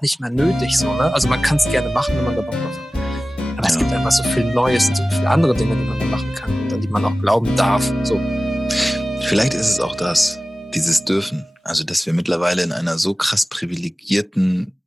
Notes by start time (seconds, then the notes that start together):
0.37 C2 C3 G3 A#3 D#4 G4 F5
0.80 C3 G3 A#3 D#4 G4 D#5
1.21 A1 E3 G3 C#4 E4 A4 G5
1.53 D#5
1.65 E3 G3 C#4 E4 A4
1.95 D5
2.08 D2 D3 F3 C4 D4 G#4
2.52 D3 F3 C4 D4 G#4 C5
2.94 C#2 C#3 G#3 B3 F4 G#4 C#5
3.38 C#3 G#3 B3 F4 G#4
3.80 C2 C3 G3 A#3 D#4 G4 F5
4.23 C3 G3 A#3 D#4 G4 D#5
4.65 G2 C3 G3 A#3 D#4 G4 G5
4.94 F5
5.11 C3 G3 A#3 D#4 G4 D#5
5.39 D5
5.54 C2 C3 G3 A#3 D#4 G4 C5
6.00 C3 G3 A#3 D#4 G4
6.47 G2 C3 G3 A#3 D#4 G4
6.95 C3 G3 A#3 D#4 G4
7.44 C2 C3 G3 A#3 D#4 G4 D#5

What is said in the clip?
nicht mehr nötig so, ne? Also man kann es gerne machen, wenn man da Bock drauf hat. Aber ja. es gibt einfach so viel Neues und so viele andere Dinge, die man da machen kann und an die man auch glauben darf. So. Vielleicht ist es auch das, dieses Dürfen. Also, dass wir mittlerweile in einer so krass privilegierten